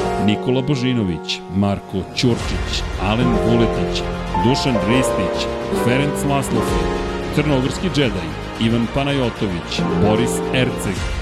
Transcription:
0.00 3.20 F#3 medium
0.00 3.22 F#4 medium
0.00 3.23 G#4 medium
0.00 3.25 A#4 medium
0.05 3.26 F5 medium
3.21 4.85 F3 medium
3.21 4.87 F4 medium
3.28 4.88 G4 medium
3.28 4.90 A4 medium
3.34 4.11 D#5 medium
4.34 4.50 A5 medium
4.51 4.73 F5 medium
4.75 5.13 C5 medium
4.88 5.72 A#3 medium
4.88 5.73 F4 medium
4.88 5.73 G#4 medium
4.93 5.74 B4 medium
4.93 5.00 C#5 medium
5.01 5.78 D5 medium
5.71 6.55 G3 medium
5.71 6.55 D4 medium
5.71 6.56 F#4 medium
5.76 6.57 A4 medium
5.76 6.57 B4 medium
6.50 9.78 F#3 medium
6.50 9.79 C#4 medium
6.56 9.81 F4 medium
6.56 9.82 G#4 medium
6.62 6.66 A4 medium
6.69 9.87 A#4 medium
9.79 10.91 F3 medium
9.79 10.91 C4 medium
9.85 10.91 D#4 medium
9.85 10.91 G4 medium
9.91 9.95 G#4 medium
9.97 10.91 A4 medium

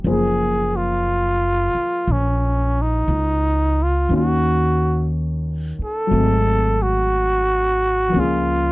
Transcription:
0.04 1.71 F#1 medium
0.04 4.11 F3 soft
0.04 4.10 A#3 soft
0.04 4.12 G#4 soft
0.04 4.11 C5 soft
0.08 0.78 G#4 medium
0.76 2.13 F4 medium
1.75 muted upright bass stroke soft
2.07 3.05 A#1 medium
2.12 2.83 C#4 medium
2.82 3.84 D#4 medium
3.08 4.06 C#2 medium
3.83 4.13 F4 medium
4.09 5.75 D#2 medium
4.09 6.13 D#3 soft
4.09 6.13 A#3 soft
4.09 6.13 C#4 soft
4.09 6.14 F#4 soft
4.16 5.10 F#4 medium
5.79 muted upright bass stroke soft
5.84 6.84 A4 medium
6.07 8.12 F#3 soft
6.07 8.13 A3 soft
6.11 8.10 G#1 medium
6.11 8.15 C4 soft
6.18 8.17 G#3 soft
6.82 8.21 F#4 medium
8.08 8.72 F3 soft
8.08 8.72 A#3 soft
8.14 8.72 C#2 medium
8.14 8.72 C#4 soft
8.19 8.72 F4 medium
8.19 8.72 G#4 soft

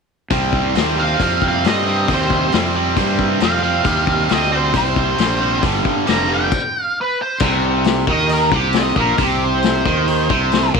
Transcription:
0.31 0.74 C2 medium
0.31 0.75 C3 medium
0.31 0.76 G3 medium
0.31 0.76 C4 medium
0.31 kick medium
0.31 open hi-hat soft
0.53 kick medium
0.75 1.19 D#2 medium
0.75 0.97 C3 medium
0.75 0.98 G3 medium
0.75 0.99 C4 medium
0.75 snare medium
0.75 open hi-hat soft
0.98 1.20 C3 medium
0.98 1.21 G3 medium
0.98 1.21 C4 medium
0.98 1.20 F5 medium
1.20 1.63 F2 medium
1.20 1.64 C3 medium
1.20 1.64 G3 medium
1.20 1.66 C4 medium
1.20 1.43 F5 medium
1.20 kick medium
1.20 open hi-hat soft
1.42 kick medium
1.48 1.66 F5 medium
1.64 2.07 G2 medium
1.64 1.86 C3 medium
1.64 1.86 G3 medium
1.64 1.86 C4 medium
1.64 2.09 D#5 medium
1.64 snare medium
1.64 open hi-hat soft
1.86 2.09 C3 medium
1.86 2.09 G3 medium
1.86 2.10 C4 medium
2.08 2.52 D#2 medium
2.08 2.53 C3 medium
2.08 2.53 G3 medium
2.08 2.54 C4 medium
2.08 kick medium
2.08 open hi-hat soft
2.14 2.54 C5 medium
2.30 kick medium
2.52 2.96 F2 medium
2.52 2.75 C3 medium
2.52 2.75 G3 medium
2.52 2.76 C4 medium
2.52 snare medium
2.52 open hi-hat soft
2.75 2.96 C3 medium
2.75 2.97 G3 medium
2.75 2.97 C4 medium
2.96 3.40 G2 medium
2.96 3.40 C3 medium
2.96 3.41 G3 medium
2.96 3.41 C4 medium
2.96 kick medium
2.96 open hi-hat soft
3.19 kick medium
3.40 3.85 F2 medium
3.40 3.61 C3 medium
3.40 3.62 G3 medium
3.40 3.62 C4 medium
3.40 4.28 F5 medium
3.40 snare loud
3.40 open hi-hat soft
3.62 3.85 C3 medium
3.62 3.85 G3 medium
3.62 3.85 C4 medium
3.85 4.29 D#2 medium
3.85 4.29 C3 medium
3.85 4.30 G3 medium
3.85 4.30 C4 medium
3.85 kick loud
3.85 open hi-hat soft
4.07 kick medium
4.29 4.74 D2 medium
4.29 4.50 C3 medium
4.29 4.51 G3 medium
4.29 4.51 C4 medium
4.29 4.53 D#5 medium
4.29 snare medium
4.29 open hi-hat soft
4.51 4.73 C3 medium
4.51 4.73 G3 medium
4.51 4.73 C4 medium
4.51 4.75 C5 medium
4.74 5.18 C2 medium
4.74 5.18 C3 medium
4.74 5.18 G3 medium
4.74 5.19 C4 medium
4.74 5.62 C5 medium
4.74 kick medium
4.74 open hi-hat soft
4.96 kick medium
5.18 5.62 A#1 medium
5.18 5.39 C3 medium
5.18 5.39 G3 medium
5.18 5.40 C4 medium
5.18 snare medium
5.18 open hi-hat soft
5.40 5.62 C3 medium
5.40 5.62 G3 medium
5.40 5.62 C4 medium
5.62 5.84 G1 medium
5.62 6.06 G2 medium
5.62 6.06 D3 medium
5.62 6.06 G3 medium
5.62 kick loud
5.62 open hi-hat soft
5.85 muted fingered electric bass stroke soft
5.85 kick medium
6.07 6.51 F1 medium
6.07 6.27 G2 medium
6.07 6.28 D3 medium
6.07 6.29 G3 medium
6.07 6.30 A#5 medium
6.07 snare medium
6.07 open hi-hat soft
6.28 6.50 G2 medium
6.28 6.50 D3 medium
6.28 6.51 G3 medium
6.33 6.83 G5 medium
6.52 kick medium
6.52 crash medium
6.83 6.96 F5 medium
7.01 7.20 B4 medium
7.22 7.42 C5 medium
7.40 8.03 C2 medium
7.40 8.07 C3 medium
7.40 kick medium
7.40 crash medium
7.84 snare loud
7.84 open hi-hat soft
8.07 8.49 D#2 medium
8.07 8.51 D#3 medium
8.07 8.31 D#5 medium
8.07 kick loud
8.29 8.53 A#4 medium
8.29 open hi-hat soft
8.52 8.94 C2 medium
8.52 8.96 C3 medium
8.52 8.75 G4 medium
8.52 kick medium
8.73 snare loud
8.73 open hi-hat soft
8.77 8.97 D#5 medium
8.96 9.17 A#1 medium
8.96 9.17 A#2 medium
8.96 9.20 A#4 medium
8.96 kick medium
9.18 9.81 C2 medium
9.18 9.84 C3 medium
9.18 kick medium
9.18 open hi-hat soft
9.23 9.43 G4 medium
9.44 10.72 C5 medium
9.63 snare loud
9.63 open hi-hat soft
9.86 10.27 D#2 medium
9.86 10.29 D#3 medium
9.86 kick medium
10.08 open hi-hat soft
10.30 10.72 C2 medium
10.30 10.74 C3 medium
10.30 kick medium
10.52 snare medium
10.52 open hi-hat soft
10.74 10.80 A#1 medium
10.74 10.80 A#2 medium
10.74 kick medium

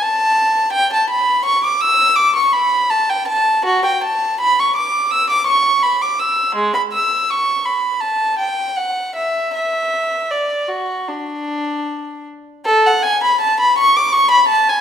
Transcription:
0.02 0.74 A5 medium
0.73 0.91 G5 medium
0.93 1.10 A5 medium
1.10 1.45 B5 medium
1.45 1.63 C#6 medium
1.64 1.82 D6 medium
1.81 2.17 E6 medium
2.15 2.35 D6 medium
2.36 2.54 C#6 medium
2.53 2.90 B5 medium
2.90 3.08 A5 medium
3.09 3.27 G5 medium
3.28 3.64 A5 medium
3.65 3.84 F#4 medium
3.85 4.03 G5 medium
4.04 4.39 A5 medium
4.41 4.58 B5 medium
4.60 4.77 C#6 medium
4.76 5.11 D6 medium
5.11 5.30 E6 medium
5.30 5.48 D6 medium
5.47 5.83 C#6 medium
5.83 6.02 B5 medium
6.02 6.20 D6 medium
6.19 6.56 E6 medium
6.55 6.74 G#3 medium
6.74 6.82 B5 medium
6.92 7.28 E6 medium
7.30 7.66 C#6 medium
7.66 8.02 B5 medium
8.00 8.39 A5 medium
8.38 8.76 G5 medium
8.76 9.15 F#5 medium
9.16 9.53 E5 medium
9.54 10.30 E5 medium
10.31 10.69 D5 medium
10.68 11.08 F#4 medium
11.08 12.25 D4 medium
12.65 12.84 A4 medium
12.86 13.04 F#5 medium
13.03 13.21 G#5 medium
13.24 13.41 B5 medium
13.41 13.58 A5 medium
13.60 13.77 B5 medium
13.78 13.95 C#6 medium
13.96 14.14 D6 medium
14.13 14.31 C#6 medium
14.31 14.49 B5 medium
14.48 14.66 A5 medium
14.69 14.80 G#5 medium

